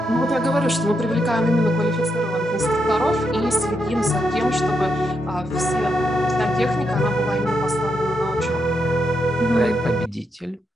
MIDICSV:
0, 0, Header, 1, 4, 480
1, 0, Start_track
1, 0, Key_signature, 3, "major"
1, 0, Tempo, 978793
1, 1275, Time_signature, 6, 3, 24, 8
1, 2225, Tempo, 955414
1, 4145, Tempo, 995025
1, 4965, End_track
2, 0, Start_track
2, 0, Title_t, "Accordion"
2, 0, Program_c, 0, 21
2, 0, Note_on_c, 0, 64, 74
2, 522, Note_on_c, 0, 73, 62
2, 546, Note_off_c, 0, 64, 0
2, 556, Note_off_c, 0, 73, 0
2, 563, Note_on_c, 0, 71, 87
2, 1290, Note_on_c, 0, 69, 92
2, 1299, Note_off_c, 0, 71, 0
2, 1581, Note_on_c, 0, 71, 75
2, 1594, Note_off_c, 0, 69, 0
2, 1623, Note_off_c, 0, 71, 0
2, 1629, Note_on_c, 0, 69, 75
2, 1668, Note_off_c, 0, 69, 0
2, 1673, Note_on_c, 0, 68, 79
2, 1712, Note_off_c, 0, 68, 0
2, 1713, Note_on_c, 0, 69, 86
2, 1754, Note_off_c, 0, 69, 0
2, 1767, Note_on_c, 0, 68, 89
2, 1820, Note_off_c, 0, 68, 0
2, 1820, Note_on_c, 0, 69, 56
2, 1835, Note_off_c, 0, 69, 0
2, 1852, Note_on_c, 0, 68, 85
2, 1893, Note_on_c, 0, 66, 62
2, 1902, Note_off_c, 0, 68, 0
2, 1911, Note_off_c, 0, 66, 0
2, 1925, Note_on_c, 0, 68, 91
2, 1999, Note_off_c, 0, 68, 0
2, 2004, Note_on_c, 0, 66, 88
2, 2514, Note_off_c, 0, 66, 0
2, 2729, Note_on_c, 0, 66, 90
2, 3394, Note_on_c, 0, 73, 68
2, 3425, Note_off_c, 0, 66, 0
2, 3427, Note_off_c, 0, 73, 0
2, 3440, Note_on_c, 0, 71, 91
2, 3682, Note_off_c, 0, 71, 0
2, 3686, Note_on_c, 0, 69, 88
2, 4162, Note_on_c, 0, 71, 86
2, 4169, Note_off_c, 0, 69, 0
2, 4965, Note_off_c, 0, 71, 0
2, 4965, End_track
3, 0, Start_track
3, 0, Title_t, "Harp"
3, 0, Program_c, 1, 46
3, 0, Note_on_c, 1, 45, 51
3, 69, Note_on_c, 1, 52, 43
3, 315, Note_on_c, 1, 61, 48
3, 552, Note_off_c, 1, 52, 0
3, 558, Note_on_c, 1, 52, 52
3, 1272, Note_on_c, 1, 38, 58
3, 1299, Note_off_c, 1, 45, 0
3, 1299, Note_off_c, 1, 52, 0
3, 1302, Note_off_c, 1, 61, 0
3, 1507, Note_on_c, 1, 45, 52
3, 1751, Note_on_c, 1, 54, 54
3, 1984, Note_on_c, 1, 50, 58
3, 2013, Note_off_c, 1, 45, 0
3, 2013, Note_off_c, 1, 54, 0
3, 2703, Note_off_c, 1, 38, 0
3, 2709, Note_on_c, 1, 38, 65
3, 2731, Note_off_c, 1, 50, 0
3, 2954, Note_on_c, 1, 47, 56
3, 3194, Note_on_c, 1, 54, 57
3, 3431, Note_on_c, 1, 50, 53
3, 3452, Note_off_c, 1, 47, 0
3, 3452, Note_off_c, 1, 54, 0
3, 4149, Note_on_c, 1, 40, 56
3, 4171, Note_off_c, 1, 38, 0
3, 4171, Note_off_c, 1, 50, 0
3, 4373, Note_on_c, 1, 47, 50
3, 4608, Note_on_c, 1, 56, 45
3, 4853, Note_on_c, 1, 52, 47
3, 4965, Note_off_c, 1, 40, 0
3, 4965, Note_off_c, 1, 47, 0
3, 4965, Note_off_c, 1, 52, 0
3, 4965, Note_off_c, 1, 56, 0
3, 4965, End_track
4, 0, Start_track
4, 0, Title_t, "Harmonium"
4, 0, Program_c, 2, 20
4, 0, Note_on_c, 2, 45, 61
4, 0, Note_on_c, 2, 56, 53
4, 0, Note_on_c, 2, 61, 66
4, 1262, Note_off_c, 2, 61, 0
4, 1265, Note_off_c, 2, 56, 0
4, 1281, Note_on_c, 2, 54, 75
4, 1288, Note_on_c, 2, 38, 72
4, 2689, Note_off_c, 2, 45, 0
4, 2711, Note_on_c, 2, 47, 65
4, 4130, Note_off_c, 2, 54, 0
4, 4133, Note_off_c, 2, 38, 0
4, 4135, Note_off_c, 2, 47, 0
4, 4146, Note_on_c, 2, 47, 56
4, 4147, Note_on_c, 2, 40, 60
4, 4149, Note_on_c, 2, 56, 72
4, 4965, Note_off_c, 2, 40, 0
4, 4965, Note_off_c, 2, 47, 0
4, 4965, Note_off_c, 2, 56, 0
4, 4965, End_track
0, 0, End_of_file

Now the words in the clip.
Ну вот я говорю, что мы привлекаем именно квалифицированных инструкторов и следим за тем, чтобы а, все, вся техника, она была именно поставлена на учет. Проект «Победитель».